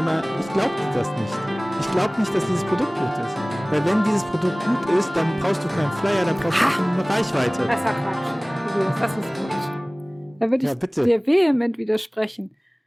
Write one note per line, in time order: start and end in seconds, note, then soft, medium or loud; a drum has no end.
0.00 0.20 A2 medium
0.00 0.19 C4 loud
0.06 0.31 G3 medium
0.06 0.32 C#4 medium
0.06 0.32 F4 medium
0.06 0.22 A4 medium
0.06 0.34 A4 medium
0.06 0.34 C#5 medium
0.06 0.34 F5 medium
0.06 pandeiro medium
0.22 0.74 A2 medium
0.22 0.69 F3 loud
0.22 0.79 A3 medium
0.22 0.35 G4 medium
0.22 pandeiro medium
0.35 0.73 G3 medium
0.35 0.74 C#4 medium
0.35 0.74 F4 medium
0.35 0.47 A4 soft
0.35 0.48 C#5 soft
0.35 0.48 F5 medium
0.35 pandeiro soft
0.48 0.61 G4 medium
0.48 0.61 A4 medium
0.48 0.60 C#5 medium
0.48 0.60 F5 medium
0.48 pandeiro medium
0.61 1.01 G4 medium
0.61 0.76 A4 soft
0.61 0.75 C#5 soft
0.61 0.75 F5 soft
0.61 pandeiro medium
0.76 1.30 D3 medium
0.76 4.33 G3 loud
0.76 1.14 G3 medium
0.76 1.14 C4 soft
0.76 0.89 F4 medium
0.76 1.15 F4 medium
0.76 0.90 A4 medium
0.76 0.90 C5 medium
0.76 0.89 D5 medium
0.76 pandeiro medium
0.91 1.02 A4 soft
0.91 1.03 C5 medium
0.91 1.03 D5 medium
0.91 pandeiro soft
1.04 1.33 C5 loud
1.04 muted cavaquinho stroke soft
1.04 pandeiro soft
1.15 1.29 A2 medium
1.15 1.40 G3 medium
1.15 1.40 C4 medium
1.15 1.41 F4 medium
1.15 1.44 A4 medium
1.15 1.44 C5 medium
1.15 1.43 D5 medium
1.15 pandeiro medium
1.31 1.84 A2 medium
1.31 1.46 A4 loud
1.31 pandeiro medium
1.45 1.83 G3 medium
1.45 1.83 C4 medium
1.45 1.83 F4 medium
1.45 1.53 G4 medium
1.45 1.56 A4 soft
1.45 1.57 C5 soft
1.45 1.57 D5 soft
1.45 pandeiro soft
1.57 2.03 E4 medium
1.57 1.71 F4 medium
1.57 1.70 A4 soft
1.57 1.69 C5 medium
1.57 1.68 D5 medium
1.57 pandeiro medium
1.69 1.84 A4 medium
1.69 1.84 C5 medium
1.69 1.84 D5 medium
1.69 pandeiro medium
1.84 2.33 A2 medium
1.84 2.38 D3 medium
1.84 2.12 G3 medium
1.84 2.12 C4 medium
1.84 1.98 F4 medium
1.84 2.12 F4 medium
1.84 1.99 A4 medium
1.84 1.99 C5 medium
1.84 1.98 D5 medium
1.84 pandeiro medium
1.99 2.25 F4 medium
1.99 2.11 A4 soft
1.99 2.11 C5 soft
1.99 2.11 D5 medium
1.99 pandeiro soft
2.12 muted cavaquinho stroke soft
2.12 pandeiro medium
2.25 2.49 G3 medium
2.25 2.50 C4 medium
2.25 2.50 F4 medium
2.25 2.70 G4 loud
2.25 2.53 A4 medium
2.25 2.53 C5 medium
2.25 2.53 D5 medium
2.25 pandeiro medium
2.42 2.94 A2 medium
2.42 pandeiro medium
2.55 2.92 G3 medium
2.55 2.92 C4 medium
2.55 2.92 F4 medium
2.55 2.67 A4 soft
2.55 2.67 C5 soft
2.55 2.68 D5 medium
2.55 pandeiro soft
2.68 2.84 D4 medium
2.68 2.81 F4 medium
2.68 2.80 A4 medium
2.68 2.80 C5 medium
2.68 2.79 D5 medium
2.68 pandeiro medium
2.80 3.23 F4 medium
2.80 2.95 A4 soft
2.80 2.94 C5 soft
2.80 2.94 D5 medium
2.80 pandeiro medium
2.95 3.47 D3 medium
2.95 3.21 G3 medium
2.95 3.21 C4 soft
2.95 3.09 F4 medium
2.95 3.22 F4 medium
2.95 3.09 A4 medium
2.95 3.09 C5 medium
2.95 3.09 D5 medium
2.95 pandeiro medium
3.10 3.21 A4 soft
3.10 3.22 C5 medium
3.10 3.22 D5 medium
3.10 pandeiro soft
3.22 3.35 G4 medium
3.22 muted cavaquinho stroke soft
3.22 pandeiro medium
3.35 3.47 A2 medium
3.35 3.59 G3 medium
3.35 3.59 C4 medium
3.35 3.61 E4 medium
3.35 3.59 F4 medium
3.35 3.63 A4 medium
3.35 3.62 C5 medium
3.35 3.62 D5 medium
3.35 pandeiro medium
3.49 4.02 A2 medium
3.49 pandeiro loud
3.64 4.01 G3 medium
3.64 4.01 C4 medium
3.64 3.92 D4 medium
3.64 4.02 F4 medium
3.64 3.76 A4 soft
3.64 3.76 C5 soft
3.64 3.77 D5 soft
3.64 pandeiro soft
3.77 3.90 F4 soft
3.77 3.89 A4 soft
3.77 3.89 C5 soft
3.77 3.87 D5 medium
3.77 pandeiro medium
3.89 4.05 F4 medium
3.89 4.04 A4 medium
3.89 4.03 C5 medium
3.89 4.03 D5 medium
3.89 pandeiro medium
4.05 4.52 A2 medium
4.05 4.57 D3 soft
4.05 4.31 G3 soft
4.05 4.31 C4 medium
4.05 4.18 F4 medium
4.05 4.84 F4 loud
4.05 4.32 F4 medium
4.05 4.18 A4 medium
4.05 4.18 C5 medium
4.05 4.18 D5 medium
4.05 pandeiro medium
4.19 4.32 A4 soft
4.19 4.32 C5 soft
4.19 4.32 D5 medium
4.19 pandeiro soft
4.33 muted cavaquinho stroke soft
4.33 pandeiro medium
4.45 4.69 G3 medium
4.45 4.69 C4 medium
4.45 4.69 F4 medium
4.45 4.72 A4 soft
4.45 4.72 C5 medium
4.45 4.72 D5 medium
4.45 pandeiro medium
4.60 5.12 A2 medium
4.60 4.85 E3 loud
4.60 4.86 A3 medium
4.60 pandeiro medium
4.74 5.11 G3 medium
4.74 5.11 C4 medium
4.74 5.11 F4 medium
4.74 4.86 A4 soft
4.74 4.86 C5 soft
4.74 4.86 D5 soft
4.74 pandeiro soft
4.86 5.11 D3 medium
4.86 5.13 G3 medium
4.86 5.00 D4 medium
4.86 4.99 F4 medium
4.86 4.99 A4 medium
4.86 4.99 C5 medium
4.86 4.98 D5 medium
4.86 pandeiro medium
4.99 5.14 F4 medium
4.99 5.13 A4 soft
4.99 5.13 C5 soft
4.99 5.13 D5 soft
4.99 pandeiro medium
5.14 5.67 D3 medium
5.14 5.24 G3 medium
5.14 6.80 G3 medium
5.14 5.24 C4 medium
5.14 5.27 F4 medium
5.14 5.25 F4 medium
5.14 5.44 G4 loud
5.14 5.27 A4 medium
5.14 5.28 C5 medium
5.14 5.28 D5 medium
5.14 pandeiro medium
5.29 5.66 G3 medium
5.29 5.66 C4 medium
5.29 5.66 F4 medium
5.29 5.41 A4 soft
5.29 5.41 C5 soft
5.29 5.41 D5 soft
5.29 pandeiro soft
5.41 5.56 E4 medium
5.41 muted cavaquinho stroke soft
5.41 pandeiro soft
5.53 5.82 D4 medium
5.53 5.81 A4 medium
5.53 5.81 C5 medium
5.53 5.81 D5 medium
5.53 pandeiro medium
5.69 6.21 A2 medium
5.69 6.06 G3 medium
5.69 6.06 C4 medium
5.69 6.06 F4 medium
5.69 pandeiro medium
5.83 5.95 F4 loud
5.83 5.95 A4 soft
5.83 5.95 C5 soft
5.83 5.95 D5 soft
5.83 pandeiro soft
5.95 6.08 E4 medium
5.95 6.08 F4 soft
5.95 6.08 A4 soft
5.95 6.07 C5 medium
5.95 6.06 D5 soft
5.95 pandeiro medium
6.07 6.19 G3 medium
6.07 6.19 C4 medium
6.07 6.22 E4 medium
6.07 6.19 F4 medium
6.07 6.22 A4 soft
6.07 6.22 C5 medium
6.07 6.21 D5 medium
6.07 pandeiro medium
6.23 6.76 D3 medium
6.23 6.40 G3 soft
6.23 6.41 C4 soft
6.23 6.36 F4 medium
6.23 6.41 F4 medium
6.23 6.36 A4 medium
6.23 6.36 C5 medium
6.23 6.36 D5 medium
6.23 pandeiro medium
6.37 6.73 A2 medium
6.37 6.45 D4 medium
6.37 6.49 A4 soft
6.37 6.49 C5 soft
6.37 6.49 D5 medium
6.37 pandeiro soft
6.50 6.87 G3 medium
6.50 6.88 C4 medium
6.50 6.58 D4 medium
6.50 6.88 F4 medium
6.50 muted cavaquinho stroke soft
6.50 pandeiro medium
6.62 6.77 F4 loud
6.62 6.90 A4 medium
6.62 6.90 C5 medium
6.62 6.90 D5 medium
6.62 pandeiro medium
6.78 7.30 A2 medium
6.78 7.25 D3 loud
6.78 7.31 A3 medium
6.78 6.92 E4 medium
6.78 pandeiro medium
6.92 7.16 G3 medium
6.92 7.16 C4 medium
6.92 7.16 F4 medium
6.92 7.04 A4 soft
6.92 7.04 C5 soft
6.92 7.05 D5 medium
6.92 pandeiro soft
7.04 7.19 D4 medium
7.04 7.17 F4 medium
7.04 7.18 A4 medium
7.04 7.17 C5 medium
7.04 7.16 D5 medium
7.04 pandeiro medium
7.17 7.42 F3 medium
7.17 7.42 A#3 medium
7.17 7.42 D4 medium
7.17 7.59 F4 medium
7.17 7.32 A4 soft
7.17 7.31 C5 medium
7.17 7.31 D5 soft
7.17 pandeiro medium
7.31 7.85 G2 medium
7.31 8.43 C4 loud
7.31 7.46 G4 medium
7.31 7.46 A#4 medium
7.31 7.46 D5 medium
7.31 7.46 F5 medium
7.31 pandeiro medium
7.47 7.84 F3 medium
7.47 7.84 A#3 medium
7.47 7.84 D4 medium
7.47 7.58 A#4 soft
7.47 7.58 D5 medium
7.47 7.59 F5 medium
7.47 pandeiro soft
7.59 7.66 G4 medium
7.59 muted cavaquinho stroke soft
7.59 pandeiro medium
7.71 7.99 E4 medium
7.71 7.99 A#4 medium
7.71 7.99 D5 medium
7.71 7.99 F5 medium
7.71 pandeiro medium
7.87 8.34 A#2 loud
7.87 8.39 D3 medium
7.87 8.13 F3 medium
7.87 8.13 A#3 medium
7.87 8.14 D4 medium
7.87 pandeiro medium
8.00 8.14 D4 medium
8.00 8.13 A#4 soft
8.00 8.13 D5 soft
8.00 8.13 F5 soft
8.00 pandeiro soft
8.13 8.28 F4 medium
8.13 8.26 G4 medium
8.13 8.26 A#4 soft
8.13 8.25 D5 medium
8.13 8.24 F5 medium
8.13 pandeiro medium
8.25 8.64 E3 medium
8.25 8.64 A#3 medium
8.25 8.64 D4 medium
8.25 8.40 A#4 medium
8.25 8.40 D5 medium
8.25 8.39 F5 medium
8.25 pandeiro medium
8.41 8.94 C3 soft
8.41 8.97 A#3 loud
8.41 9.20 D4 medium
8.41 8.54 E4 medium
8.41 8.54 A#4 medium
8.41 8.54 C5 medium
8.41 8.54 E5 medium
8.41 pandeiro medium
8.55 8.91 G3 medium
8.55 8.66 A#4 soft
8.55 8.66 C5 medium
8.55 8.67 E5 medium
8.55 pandeiro soft
8.67 8.94 E3 medium
8.67 8.95 A#3 medium
8.67 8.95 D4 medium
8.67 muted cavaquinho stroke soft
8.67 pandeiro medium
8.80 9.08 A#4 medium
8.80 9.08 C5 medium
8.80 9.08 E5 medium
8.80 pandeiro medium
8.95 9.48 G2 medium
8.95 9.43 C3 loud
8.95 9.23 A3 medium
8.95 pandeiro medium
9.09 9.33 E3 medium
9.09 9.33 A#3 medium
9.09 9.33 D4 medium
9.09 9.21 A#4 soft
9.09 9.21 C5 soft
9.09 9.22 E5 medium
9.09 pandeiro soft
9.22 9.49 G3 medium
9.22 9.35 E4 medium
9.22 9.34 A#4 medium
9.22 9.33 C5 medium
9.22 9.33 E5 medium
9.22 pandeiro medium
9.34 9.49 G3 medium
9.34 9.50 C4 medium
9.34 9.51 F4 medium
9.34 9.49 A#4 soft
9.34 9.48 C5 soft
9.34 9.48 E5 soft
9.34 pandeiro medium
9.49 10.29 D3 medium
9.49 9.76 F3 medium
9.49 10.29 G3 medium
9.49 9.75 D4 medium
9.49 9.71 F4 medium
9.49 10.29 F4 medium
9.49 9.72 A4 medium
9.49 9.72 C5 medium
9.49 9.72 D5 medium
9.49 pandeiro medium